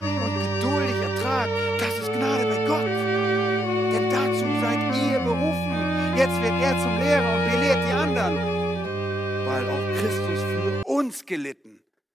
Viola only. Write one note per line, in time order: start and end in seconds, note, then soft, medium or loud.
0.07 0.18 D4 soft
0.17 0.28 C4 soft
0.26 0.37 D4 soft
0.36 1.23 G4 soft
1.21 2.04 A#4 medium
2.05 2.87 A4 medium
2.86 3.66 G4 medium
3.67 4.46 F#4 medium
4.47 4.91 D4 medium
4.90 5.31 C4 soft
5.71 6.14 D#4 medium
6.12 7.01 F4 soft
7.02 7.93 A#4 medium
7.91 8.02 G#4 soft
8.01 8.09 A#4 soft
8.08 8.18 G#4 soft
8.17 8.27 A#4 soft
8.26 8.37 G#4 soft
8.36 8.45 A#4 soft
8.43 8.83 G#4 soft
8.84 10.83 G4 soft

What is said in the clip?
und geduldig ertragt, das ist Gnade bei Gott. Denn dazu seid ihr berufen. Jetzt wird er zum Lehrer und belehrt die anderen, weil auch Christus für uns gelitten